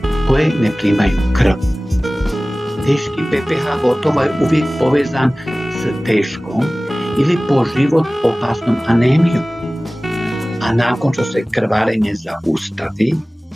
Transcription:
0.03 0.37 E1 loud
0.03 0.26 E3 medium
0.03 0.26 B3 medium
0.03 0.26 D#4 medium
0.03 0.26 G#4 loud
0.03 0.46 G#4 loud
0.48 0.69 E3 medium
0.48 0.69 B3 medium
0.48 0.69 D#4 medium
0.48 0.69 G#4 medium
0.48 1.59 B4 loud
0.89 1.11 E3 medium
0.89 1.11 B3 medium
0.89 1.12 D#4 medium
0.89 1.12 G#4 medium
1.06 1.19 E1 medium
1.17 1.51 B1 loud
1.17 1.97 F#3 medium
1.17 1.97 B3 medium
1.17 1.98 D#4 medium
1.17 1.98 B4 loud
1.63 1.72 G#1 medium
1.91 2.00 A#1 medium
2.03 2.26 F#3 medium
2.03 2.26 B3 medium
2.03 2.26 D#4 medium
2.03 2.26 A#4 medium
2.03 2.34 A#4 loud
2.20 2.29 D#1 medium
2.32 2.54 F#3 medium
2.32 2.54 B3 medium
2.32 2.54 D#4 medium
2.32 2.55 G#4 loud
2.32 2.77 G#4 loud
2.77 2.97 F#3 medium
2.77 2.97 B3 medium
2.77 2.97 D#4 medium
2.77 2.97 G#4 medium
2.77 3.15 G#4 medium
3.17 3.40 E3 medium
3.17 3.40 B3 medium
3.17 3.40 C#4 medium
3.17 3.44 F#4 medium
3.17 3.40 G#4 medium
3.47 4.05 G#4 loud
4.04 4.61 E4 medium
4.32 4.54 E3 medium
4.32 4.54 B3 medium
4.32 4.54 C#4 medium
4.32 4.55 G#4 medium
4.60 4.83 E3 medium
4.60 4.83 B3 medium
4.60 4.83 D#4 medium
4.60 5.14 E4 medium
4.60 4.83 G#4 loud
5.05 5.26 E3 medium
5.05 5.26 B3 medium
5.05 5.26 D#4 medium
5.05 5.26 G#4 medium
5.46 5.69 E3 medium
5.46 5.69 B3 medium
5.46 5.69 D#4 medium
5.46 6.00 F#4 loud
5.46 5.69 G#4 medium
5.74 6.54 F#3 medium
5.74 6.55 B3 medium
5.74 6.55 D#4 medium
5.74 6.55 A#4 medium
6.60 6.83 F#3 medium
6.60 6.83 B3 medium
6.60 6.83 D#4 medium
6.60 6.83 A#4 medium
6.60 6.87 A#4 loud
6.89 7.11 F#3 medium
6.89 7.12 B3 medium
6.89 7.12 D#4 medium
6.89 7.12 G#4 medium
6.89 7.31 G#4 loud
7.34 7.54 F#3 medium
7.34 7.54 B3 medium
7.34 7.54 D#4 medium
7.34 7.55 G#4 medium
7.34 7.72 G#4 medium
7.74 7.97 E3 medium
7.74 7.97 B3 medium
7.74 7.97 C#4 medium
7.74 7.88 F#4 medium
7.74 7.97 G#4 medium
8.04 8.57 G#4 loud
8.61 9.14 E4 medium
8.89 9.11 E3 medium
8.89 9.11 B3 medium
8.89 9.12 C#4 medium
8.89 9.12 G#4 medium
9.17 9.40 E3 medium
9.17 9.40 B3 medium
9.17 9.40 D#4 medium
9.17 9.71 E4 medium
9.17 9.40 G#4 medium
9.62 9.83 E3 medium
9.62 9.83 B3 medium
9.62 9.83 D#4 medium
9.62 9.83 G#4 medium
10.03 10.26 E3 medium
10.03 10.26 B3 medium
10.03 10.26 D#4 medium
10.03 10.57 F#4 loud
10.03 10.26 G#4 medium
10.32 11.12 F#3 medium
10.32 11.12 B3 medium
10.32 11.12 D#4 medium
10.32 11.12 A#4 medium
11.17 11.40 F#3 medium
11.17 11.40 B3 medium
11.17 11.40 D#4 medium
11.17 11.40 A#4 medium
11.17 11.31 A#4 medium

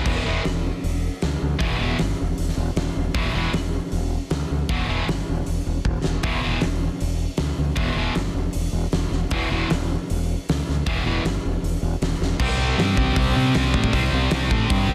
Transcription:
0.06 0.18 E1 medium
0.06 0.22 E2 medium
0.06 0.22 B2 medium
0.06 0.22 E3 loud
0.06 kick loud
0.06 crash loud
0.25 0.38 E1 medium
0.25 0.41 E2 medium
0.25 0.41 B2 medium
0.25 0.41 E3 medium
0.45 0.69 E1 medium
0.45 snare loud
0.45 open hi-hat medium
0.84 1.08 E1 medium
0.84 open hi-hat medium
1.22 1.35 D2 medium
1.22 snare loud
1.22 open hi-hat soft
1.42 1.54 D2 medium
1.59 1.73 E1 medium
1.59 1.75 E2 medium
1.59 1.76 B2 medium
1.59 1.76 E3 loud
1.59 kick loud
1.59 open hi-hat medium
1.79 1.93 E1 medium
1.79 1.95 E2 medium
1.79 1.95 B2 medium
1.79 1.95 E3 loud
1.99 2.12 G1 loud
1.99 snare loud
1.99 open hi-hat medium
2.21 2.32 E1 medium
2.38 2.50 E1 medium
2.38 open hi-hat medium
2.49 snare soft
2.57 2.69 E1 medium
2.76 2.88 E1 medium
2.76 snare loud
2.76 open hi-hat medium
2.96 3.08 E1 medium
3.15 3.27 E1 medium
3.15 3.31 E2 loud
3.15 3.31 B2 loud
3.15 3.31 E3 medium
3.15 kick loud
3.15 open hi-hat medium
3.34 3.46 E1 medium
3.34 3.50 E2 medium
3.34 3.50 B2 loud
3.34 3.51 E3 medium
3.52 3.77 E1 medium
3.52 snare loud
3.52 open hi-hat medium
3.92 4.17 E1 medium
3.92 open hi-hat medium
4.30 4.43 D2 medium
4.30 snare loud
4.30 open hi-hat soft
4.51 4.63 D2 medium
4.69 4.82 E1 medium
4.69 4.85 E2 medium
4.69 4.85 B2 medium
4.69 4.86 E3 medium
4.69 kick loud
4.69 open hi-hat soft
4.88 5.01 E1 medium
4.88 5.04 E2 medium
4.88 5.04 B2 medium
4.88 5.04 E3 loud
5.08 5.21 G1 medium
5.08 snare loud
5.08 open hi-hat medium
5.29 5.41 E1 medium
5.46 5.59 E1 medium
5.46 open hi-hat medium
5.66 5.78 E1 medium
5.85 5.97 E1 medium
5.85 kick medium
6.04 6.17 E1 medium
6.04 snare medium
6.23 6.36 E1 medium
6.23 6.39 E2 medium
6.23 6.39 B2 medium
6.23 6.40 E3 loud
6.23 kick loud
6.23 open hi-hat medium
6.43 6.56 E1 medium
6.43 6.58 E2 medium
6.43 6.58 B2 medium
6.43 6.59 E3 loud
6.61 6.88 E1 medium
6.61 snare loud
6.61 open hi-hat medium
7.00 7.25 E1 medium
7.00 open hi-hat medium
7.37 7.51 D2 medium
7.37 snare loud
7.37 open hi-hat soft
7.58 7.70 D2 medium
7.76 7.90 E1 medium
7.76 7.92 E2 loud
7.76 7.93 B2 loud
7.76 7.93 E3 medium
7.76 kick loud
7.76 open hi-hat soft
7.95 8.08 E1 medium
7.95 8.12 E2 medium
7.95 8.13 B2 medium
7.95 8.13 E3 medium
8.15 8.28 G1 medium
8.15 snare loud
8.15 open hi-hat medium
8.34 8.47 E1 medium
8.53 8.67 E1 medium
8.53 open hi-hat medium
8.72 8.85 E1 loud
8.92 9.05 E1 medium
8.92 snare medium
8.92 open hi-hat soft
9.11 9.24 E1 medium
9.11 snare soft
9.31 9.44 E1 loud
9.31 9.47 E2 medium
9.31 9.48 B2 loud
9.31 9.48 E3 medium
9.31 kick loud
9.31 open hi-hat medium
9.50 9.63 E1 medium
9.50 9.66 E2 medium
9.50 9.67 B2 medium
9.50 9.67 E3 loud
9.70 9.96 E1 medium
9.70 snare loud
9.70 open hi-hat medium
10.10 10.34 E1 medium
10.10 open hi-hat medium
10.49 10.61 D2 medium
10.49 snare medium
10.49 open hi-hat medium
10.69 10.80 D2 medium
10.69 snare soft
10.87 10.99 E1 medium
10.87 11.02 E2 medium
10.87 11.02 B2 medium
10.87 11.02 E3 loud
10.87 kick loud
10.87 open hi-hat medium
11.06 11.18 E1 medium
11.06 11.21 E2 medium
11.06 11.21 B2 loud
11.06 11.21 E3 loud
11.25 11.37 G1 medium
11.25 snare loud
11.25 open hi-hat medium
11.45 11.57 E1 medium
11.63 11.75 E1 medium
11.63 open hi-hat medium
11.82 11.94 E1 medium
12.01 12.14 E1 medium
12.01 snare medium
12.01 open hi-hat soft
12.20 12.32 E1 medium
12.20 snare medium
12.40 12.73 C2 medium
12.40 13.92 C3 loud
12.40 13.94 G3 loud
12.40 13.93 C4 loud
12.40 kick loud
12.40 crash loud
12.78 12.95 G2 medium
12.78 snare loud
12.78 open hi-hat medium
12.97 13.14 C2 medium
12.97 kick medium
13.16 13.33 C2 medium
13.16 kick loud
13.16 open hi-hat medium
13.36 13.52 C3 medium
13.55 13.72 C2 medium
13.55 snare loud
13.55 open hi-hat medium
13.74 13.91 A2 medium
13.74 kick medium
13.84 kick loud
13.93 14.10 C2 medium
13.93 14.94 C3 medium
13.93 14.94 G3 medium
13.93 14.94 C4 medium
13.93 kick medium
13.93 open hi-hat medium
14.12 14.29 C2 medium
14.31 14.48 C2 loud
14.31 snare loud
14.31 open hi-hat medium
14.42 snare soft
14.51 14.67 A2 medium
14.51 kick loud
14.70 14.87 G2 medium
14.70 kick loud
14.70 open hi-hat medium
14.89 14.94 C2 loud

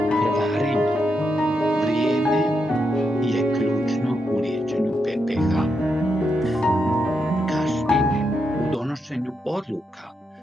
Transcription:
0.00 0.10 G#2 medium
0.00 0.13 D#4 medium
0.00 0.11 F4 medium
0.00 0.14 G#4 soft
0.00 0.14 D#5 medium
0.00 0.14 C#6 medium
0.10 0.31 G#2 medium
0.10 0.56 D#4 medium
0.10 1.35 B5 medium
0.32 0.51 G#4 soft
0.32 0.51 D#5 soft
0.53 0.87 D#4 soft
0.53 0.98 F4 medium
0.75 0.93 G#4 soft
0.75 0.94 D#5 soft
0.95 2.72 D#4 medium
0.95 1.14 G#4 soft
0.95 1.15 D#5 soft
1.17 1.86 D#3 soft
1.38 2.22 A#5 medium
1.60 1.80 G#4 soft
1.60 1.80 D#5 soft
1.83 2.17 D#4 soft
2.04 2.24 G#4 soft
2.04 2.24 D#5 soft
2.25 2.46 G#4 soft
2.25 2.46 D#5 soft
2.25 2.67 G#5 medium
2.47 2.70 D#3 soft
2.69 2.91 A#2 soft
2.69 4.70 C#4 medium
2.69 4.87 F#5 medium
2.92 3.12 G#4 soft
2.92 3.12 C#5 soft
3.15 3.50 F#4 soft
3.37 3.56 G#4 soft
3.37 3.57 C#5 soft
3.58 3.78 G#4 soft
3.58 3.79 C#5 soft
3.81 4.52 A#3 soft
4.26 4.46 G#4 soft
4.26 4.46 C#5 soft
4.48 4.83 F#4 soft
4.71 4.90 G#4 soft
4.71 4.91 C#5 soft
4.92 5.12 G#4 soft
4.92 5.12 C#5 soft
5.15 5.36 A#3 soft
5.35 7.86 D#2 medium
5.35 5.59 F#2 medium
5.57 5.80 A#2 medium
5.79 6.02 D#3 medium
5.79 6.47 D#4 medium
6.00 6.22 F#3 medium
6.21 6.45 D#3 medium
6.21 6.89 F#4 medium
6.44 6.67 A#2 medium
6.63 6.88 F#2 medium
6.63 7.32 D#4 medium
6.63 7.86 A#5 medium
6.86 7.08 A#2 medium
7.07 7.31 D#3 medium
7.07 7.74 D#5 medium
7.29 7.52 F#3 medium
7.49 7.71 D#3 medium
7.49 7.90 D#4 medium
7.70 7.90 A#2 medium
7.89 8.74 C#2 medium
7.89 8.14 D#2 medium
7.89 8.74 G#5 medium
8.12 8.34 G#2 medium
8.32 8.55 C#3 medium
8.32 8.74 D#4 medium
8.54 8.74 D#3 medium

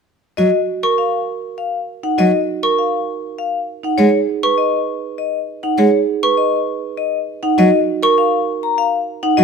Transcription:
0.37 0.50 F#3 soft
0.37 0.58 F#4 medium
0.37 0.57 D#5 medium
0.83 1.03 A#4 medium
0.83 1.03 C#6 medium
0.98 1.18 F5 soft
1.58 1.78 F5 soft
2.03 2.23 D#4 soft
2.03 2.23 F#5 soft
2.18 2.30 F#3 medium
2.18 2.38 F#4 medium
2.18 2.38 D#5 medium
2.63 2.83 A#4 medium
2.63 2.83 C#6 medium
2.79 2.98 F5 soft
3.38 3.58 F5 soft
3.83 4.03 D#4 soft
3.83 4.03 F#5 soft
3.98 4.10 G#3 medium
3.98 4.18 G#4 medium
3.98 4.17 C#5 medium
4.43 4.63 B4 medium
4.43 4.63 C#6 medium
4.58 4.78 D#5 soft
5.18 5.38 D#5 soft
5.63 5.83 D#4 soft
5.63 5.83 F#5 soft
5.78 5.89 G#3 medium
5.78 5.98 G#4 medium
5.78 5.98 C#5 medium
6.23 6.43 B4 medium
6.23 6.43 C#6 medium
6.37 6.57 D#5 soft
6.97 7.17 D#5 medium
7.43 7.63 D#4 medium
7.43 7.62 F#5 medium
7.58 7.70 F#3 medium
7.58 7.78 F#4 medium
7.58 7.78 D#5 medium
8.03 8.22 A#4 medium
8.03 8.23 C#6 medium
8.18 8.38 F5 medium
8.63 8.83 A#5 medium
8.78 8.98 F5 medium
9.23 9.43 D#4 medium
9.23 9.43 F#5 medium
9.37 9.44 F#3 medium
9.37 9.44 F#4 medium
9.37 9.44 D#5 medium

